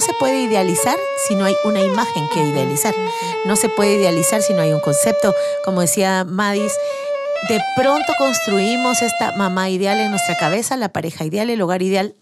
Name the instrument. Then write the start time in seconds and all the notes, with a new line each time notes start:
violin
0.03 A#4
0.28 A4
0.78 C#5
1.30 D5
1.80 A#4
2.30 A4
2.81 A4
3.06 A#4
3.32 A4
3.83 C#5
4.34 D5
4.84 D5
6.56 C#5 D5
6.72 D5
6.90 C#5
7.03 D5
7.14 C#5
7.25 D5
7.36 E5
7.46 F5
7.59 G5
7.96 F5 G5
8.04 F5
8.11 E5
8.51 F5
9.89 G5
10.14 F5
10.39 E5